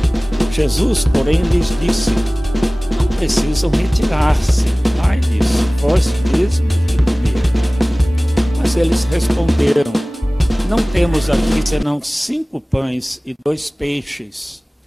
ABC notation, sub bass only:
X:1
M:4/4
L:1/8
Q:1/4=162
K:Em
V:1 name="Sub bass" clef=bass
E,,,3 G,,, A,,, E,,,3 | E,,,3 G,,,2 E,,,3- | E,,,3 G,,, A,,, E,,, G,,, E,,, | B,,,3 D,,2 B,,,3- |
B,,,3 D,, E,, B,,,3 | B,,,3 D,,2 B,,,3- | B,,,3 D,, z3 F,,, | E,,,3 G,,,2 E,,,3 |]